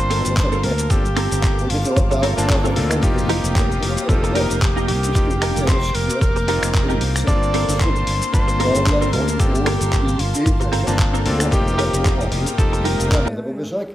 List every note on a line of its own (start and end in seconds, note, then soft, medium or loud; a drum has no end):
0.00 0.22 G1 loud
0.00 0.87 A#3 medium
0.00 7.24 A#3 medium
0.00 0.87 C4 medium
0.00 0.87 D4 medium
0.00 0.88 F4 medium
0.00 0.66 C5 loud
0.00 7.24 F5 medium
0.00 0.88 A5 medium
0.00 2.99 A5 medium
0.00 0.88 C6 medium
0.10 0.31 C4 loud
0.10 0.31 F4 medium
0.10 0.31 A4 loud
0.10 0.31 A#4 loud
0.10 open hi-hat loud
0.25 0.65 G1 medium
0.25 closed hi-hat medium
0.25 shaker medium
0.37 kick loud
0.37 clap loud
0.37 closed hi-hat medium
0.37 shaker medium
0.51 0.64 C4 medium
0.51 0.64 F4 medium
0.51 0.64 A4 medium
0.51 0.64 A#4 medium
0.51 shaker soft
0.63 0.87 D2 medium
0.63 0.92 A#4 loud
0.63 open hi-hat loud
0.78 muted clean electric guitar stroke soft
0.78 closed hi-hat medium
0.78 shaker medium
0.90 1.28 G1 medium
0.90 1.02 A#3 medium
0.90 1.02 C4 medium
0.90 1.02 D4 medium
0.90 1.03 F4 medium
0.90 1.71 G4 loud
0.90 1.03 A4 medium
0.90 3.00 D6 medium
0.90 kick loud
0.90 closed hi-hat medium
0.90 shaker medium
1.05 shaker soft
1.16 1.58 C4 loud
1.16 1.58 F4 medium
1.16 1.58 A4 loud
1.16 1.58 A#4 loud
1.16 finger snap medium
1.16 open hi-hat loud
1.31 1.67 G1 loud
1.31 closed hi-hat medium
1.31 shaker medium
1.43 kick loud
1.43 clap loud
1.43 closed hi-hat medium
1.43 shaker soft
1.59 shaker soft
1.70 1.82 G1 medium
1.70 2.76 F4 medium
1.70 open hi-hat loud
1.84 closed hi-hat medium
1.84 shaker medium
1.96 2.34 G1 loud
1.96 muted clean electric guitar stroke soft
1.96 kick loud
1.96 closed hi-hat medium
1.96 shaker medium
2.11 muted clean electric guitar stroke medium
2.11 closed hi-hat soft
2.11 shaker soft
2.22 2.43 C4 loud
2.22 2.44 F4 medium
2.22 2.44 A4 loud
2.22 2.44 A#4 loud
2.22 open hi-hat loud
2.37 2.78 G1 medium
2.37 2.73 A#3 medium
2.37 2.73 C4 medium
2.37 2.73 D4 medium
2.37 2.73 F4 medium
2.37 2.73 A5 loud
2.37 closed hi-hat medium
2.37 shaker medium
2.50 kick loud
2.50 clap loud
2.50 closed hi-hat medium
2.50 shaker medium
2.64 2.76 C4 medium
2.64 2.76 F4 medium
2.64 2.76 A4 medium
2.64 2.76 A#4 medium
2.64 shaker soft
2.76 2.99 D2 medium
2.76 3.00 A#3 medium
2.76 3.00 C4 medium
2.76 3.00 D4 medium
2.76 3.00 F4 medium
2.76 3.00 A4 medium
2.76 open hi-hat loud
2.90 finger snap medium
2.90 muted clean electric guitar stroke soft
2.90 closed hi-hat medium
2.90 shaker medium
3.01 3.40 F1 loud
3.01 4.05 A#3 medium
3.01 4.06 C4 medium
3.01 4.06 D#4 medium
3.01 4.06 F4 medium
3.01 4.10 G4 medium
3.01 4.06 G4 loud
3.01 7.24 G5 medium
3.01 5.13 D#6 medium
3.01 kick loud
3.01 closed hi-hat medium
3.01 shaker medium
3.18 shaker soft
3.29 3.70 D#4 loud
3.29 3.70 F4 medium
3.29 3.70 G4 loud
3.29 3.70 A#4 loud
3.29 open hi-hat loud
3.44 3.79 F1 loud
3.44 closed hi-hat medium
3.44 shaker medium
3.56 kick loud
3.56 clap loud
3.56 closed hi-hat medium
3.56 shaker soft
3.72 shaker soft
3.83 3.95 F1 medium
3.83 open hi-hat loud
3.97 closed hi-hat medium
3.97 shaker medium
4.08 4.47 F1 loud
4.08 5.12 A#3 medium
4.08 5.12 C4 medium
4.08 5.12 D#4 medium
4.08 5.13 F4 medium
4.08 5.13 G4 medium
4.08 4.36 A4 loud
4.08 muted clean electric guitar stroke soft
4.08 kick loud
4.08 closed hi-hat medium
4.08 shaker medium
4.23 muted clean electric guitar stroke medium
4.23 closed hi-hat soft
4.23 shaker soft
4.35 4.56 D#4 loud
4.35 4.56 F4 medium
4.35 4.56 G4 loud
4.35 4.63 A#4 loud
4.35 4.56 A#4 loud
4.35 open hi-hat loud
4.50 4.90 F1 medium
4.50 closed hi-hat soft
4.50 shaker medium
4.61 4.87 G4 medium
4.61 kick loud
4.61 clap loud
4.61 closed hi-hat medium
4.61 shaker medium
4.76 4.88 D#4 loud
4.76 4.89 F4 medium
4.76 4.89 G4 medium
4.76 4.89 A#4 medium
4.76 shaker soft
4.88 5.12 C2 medium
4.88 5.70 G4 loud
4.88 open hi-hat loud
5.03 muted clean electric guitar stroke soft
5.03 closed hi-hat medium
5.03 shaker medium
5.15 5.53 F1 medium
5.15 5.27 A#3 medium
5.15 5.27 C4 medium
5.15 5.27 D#4 medium
5.15 5.27 F4 medium
5.15 5.28 G4 medium
5.15 7.26 D6 medium
5.15 kick loud
5.15 closed hi-hat medium
5.15 shaker medium
5.30 shaker soft
5.42 5.83 D#4 loud
5.42 5.83 F4 medium
5.42 5.83 G4 loud
5.42 5.83 A#4 loud
5.42 finger snap medium
5.42 open hi-hat loud
5.56 5.92 F1 loud
5.56 closed hi-hat medium
5.56 shaker medium
5.68 5.96 C5 loud
5.68 kick loud
5.68 clap loud
5.68 closed hi-hat medium
5.68 shaker medium
5.83 closed hi-hat soft
5.83 shaker soft
5.94 6.07 F1 medium
5.94 6.21 A#4 loud
5.94 open hi-hat loud
6.09 closed hi-hat soft
6.09 shaker medium
6.21 6.59 F1 loud
6.21 6.97 A#4 loud
6.21 muted clean electric guitar stroke soft
6.21 kick loud
6.21 closed hi-hat medium
6.21 shaker medium
6.36 muted clean electric guitar stroke medium
6.36 closed hi-hat soft
6.36 shaker soft
6.47 7.24 A#3 medium
6.47 7.24 C4 medium
6.47 7.25 D#4 medium
6.47 6.69 D#4 loud
6.47 6.69 F4 loud
6.47 7.25 F4 medium
6.47 6.69 G4 loud
6.47 6.69 A#4 loud
6.47 7.25 A#4 medium
6.47 open hi-hat loud
6.62 7.01 F1 medium
6.62 finger snap medium
6.62 open hi-hat medium
6.62 shaker medium
6.74 kick loud
6.74 clap loud
6.74 closed hi-hat medium
6.74 shaker medium
6.89 7.01 D#4 medium
6.89 7.01 F4 medium
6.89 7.01 G4 medium
6.89 7.01 A#4 medium
6.89 shaker soft
7.01 7.24 C2 medium
7.01 open hi-hat loud
7.15 finger snap medium
7.15 muted clean electric guitar stroke soft
7.15 closed hi-hat soft
7.15 shaker medium
7.27 7.65 G1 loud
7.27 8.30 A#3 loud
7.27 11.48 A#3 medium
7.27 8.31 C4 medium
7.27 8.31 D4 medium
7.27 8.31 F4 medium
7.27 7.82 D5 loud
7.27 13.28 F5 medium
7.27 11.48 A5 medium
7.27 8.31 A5 loud
7.27 11.48 C6 medium
7.27 kick loud
7.27 closed hi-hat medium
7.27 shaker medium
7.43 shaker soft
7.54 7.95 C4 loud
7.54 7.95 F4 medium
7.54 7.95 A4 loud
7.54 7.95 A#4 loud
7.54 open hi-hat loud
7.68 8.04 G1 loud
7.68 closed hi-hat medium
7.68 shaker medium
7.80 8.33 C5 loud
7.80 kick loud
7.80 clap loud
7.80 closed hi-hat medium
7.80 shaker medium
7.96 shaker soft
8.07 8.19 G1 medium
8.07 open hi-hat loud
8.22 closed hi-hat soft
8.22 shaker medium
8.32 8.71 G1 loud
8.32 9.36 A#3 medium
8.32 9.37 C4 medium
8.32 9.37 D4 medium
8.32 9.37 F4 medium
8.32 9.15 C5 loud
8.32 9.37 A5 medium
8.32 muted clean electric guitar stroke soft
8.32 kick loud
8.32 closed hi-hat medium
8.32 shaker medium
8.48 muted clean electric guitar stroke medium
8.48 closed hi-hat soft
8.48 shaker soft
8.59 8.80 C4 medium
8.59 8.81 F4 medium
8.59 8.81 A4 loud
8.59 8.81 A#4 loud
8.59 open hi-hat loud
8.75 9.14 G1 medium
8.75 closed hi-hat soft
8.75 shaker medium
8.86 kick loud
8.86 clap loud
8.86 closed hi-hat medium
8.86 shaker medium
9.01 9.13 C4 medium
9.01 9.13 F4 medium
9.01 9.13 A4 medium
9.01 9.13 A#4 medium
9.01 shaker soft
9.13 9.36 D2 medium
9.13 9.41 A#4 loud
9.13 open hi-hat loud
9.27 muted clean electric guitar stroke soft
9.27 closed hi-hat soft
9.27 shaker medium
9.39 9.77 G1 loud
9.39 9.52 A#3 medium
9.39 9.52 C4 medium
9.39 9.52 D4 medium
9.39 9.52 F4 medium
9.39 10.21 G4 loud
9.39 9.52 A4 medium
9.39 kick loud
9.39 closed hi-hat medium
9.39 shaker medium
9.55 shaker soft
9.66 10.07 C4 loud
9.66 10.07 F4 loud
9.66 10.08 A4 loud
9.66 10.08 A#4 loud
9.66 finger snap medium
9.66 open hi-hat loud
9.81 10.17 G1 loud
9.81 closed hi-hat medium
9.81 shaker medium
9.93 kick loud
9.93 clap loud
9.93 closed hi-hat medium
9.93 shaker medium
10.08 shaker soft
10.19 10.32 G1 medium
10.19 11.26 F4 medium
10.19 open hi-hat loud
10.34 closed hi-hat medium
10.34 shaker medium
10.46 10.84 G1 loud
10.46 muted clean electric guitar stroke soft
10.46 kick loud
10.46 closed hi-hat medium
10.46 shaker medium
10.60 muted clean electric guitar stroke medium
10.60 closed hi-hat soft
10.60 shaker soft
10.72 10.93 C4 loud
10.72 10.93 F4 medium
10.72 10.93 A4 medium
10.72 10.93 A#4 loud
10.72 open hi-hat loud
10.87 11.27 G1 medium
10.87 11.23 A#3 medium
10.87 11.23 C4 medium
10.87 11.23 D4 medium
10.87 11.23 F4 medium
10.87 11.23 A5 loud
10.87 closed hi-hat medium
10.87 shaker medium
10.99 kick loud
10.99 clap loud
10.99 closed hi-hat medium
10.99 shaker medium
11.13 11.25 C4 medium
11.13 11.26 F4 medium
11.13 11.26 A4 medium
11.13 11.26 A#4 medium
11.13 shaker soft
11.25 11.49 D2 medium
11.25 11.49 A#3 medium
11.25 11.49 C4 medium
11.25 11.49 D4 medium
11.25 11.50 F4 medium
11.25 11.50 A4 medium
11.25 open hi-hat loud
11.39 finger snap medium
11.39 muted clean electric guitar stroke soft
11.39 closed hi-hat medium
11.39 shaker medium
11.51 11.90 F1 loud
11.51 12.55 A#3 loud
11.51 12.55 C4 medium
11.51 12.56 D#4 medium
11.51 12.56 F4 medium
11.51 12.28 G4 loud
11.51 12.56 G4 loud
11.51 13.28 A#4 medium
11.51 13.28 G5 medium
11.51 13.28 D#6 medium
11.51 kick loud
11.51 closed hi-hat medium
11.51 shaker medium
11.68 shaker soft
11.78 12.19 D#4 loud
11.78 12.20 F4 loud
11.78 12.20 G4 loud
11.78 12.20 A#4 loud
11.78 open hi-hat loud
11.93 12.29 F1 loud
11.93 closed hi-hat medium
11.93 shaker medium
12.05 kick loud
12.05 clap loud
12.05 closed hi-hat medium
12.05 shaker medium
12.21 shaker soft
12.31 12.44 F1 medium
12.31 open hi-hat loud
12.46 closed hi-hat medium
12.46 shaker medium
12.58 12.96 F1 loud
12.58 13.28 A#3 medium
12.58 13.28 C4 medium
12.58 13.28 D#4 medium
12.58 13.28 F4 medium
12.58 13.28 G4 medium
12.58 12.86 A4 loud
12.58 muted clean electric guitar stroke soft
12.58 kick loud
12.58 closed hi-hat medium
12.58 shaker medium
12.72 muted clean electric guitar stroke medium
12.72 closed hi-hat soft
12.72 shaker soft
12.84 13.05 D#4 loud
12.84 13.05 F4 medium
12.84 13.06 G4 loud
12.84 13.28 A#4 loud
12.84 13.06 A#4 loud
12.84 open hi-hat loud
12.99 13.28 F1 medium
12.99 closed hi-hat medium
12.99 shaker medium
13.11 kick loud
13.11 clap loud
13.11 closed hi-hat medium
13.11 shaker medium